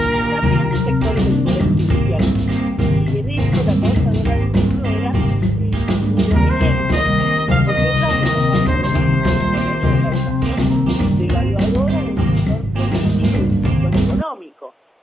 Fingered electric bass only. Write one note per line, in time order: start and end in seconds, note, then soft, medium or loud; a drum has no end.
0.00 0.26 A#1 medium
0.42 0.84 C2 loud
0.88 1.00 C3 medium
1.17 1.44 C3 medium
1.61 1.75 G2 medium
1.90 2.17 G#1 medium
2.35 2.48 G#1 medium
2.65 muted fingered electric bass stroke soft
2.78 3.05 G#1 loud
3.24 3.50 G#1 loud
3.67 3.93 G#2 loud
4.12 4.24 G#1 medium
4.25 4.70 G#1 loud
4.70 4.97 G1 loud
5.13 5.54 G#1 loud
5.59 5.71 G#2 medium
5.88 6.15 G#2 medium
6.31 6.45 D#2 medium
6.61 6.87 C2 loud
7.06 7.18 C2 loud
7.35 muted fingered electric bass stroke soft
7.49 7.75 C2 medium
7.78 muted fingered electric bass stroke soft
7.93 8.20 C2 medium
8.37 8.64 C3 medium
8.82 8.94 C2 medium
8.95 9.40 C2 medium
9.40 9.67 A#1 loud
9.83 10.24 C2 medium
10.28 10.40 C3 medium
10.57 10.84 C3 medium
11.01 11.15 G2 loud
11.30 11.56 G#1 medium
11.75 11.87 G#1 loud
12.05 muted fingered electric bass stroke soft
12.18 12.45 G#1 loud
12.62 12.89 G#1 loud
13.06 13.32 G#2 loud
13.51 13.63 G#1 medium
13.65 14.10 G#1 loud
14.10 14.22 G1 medium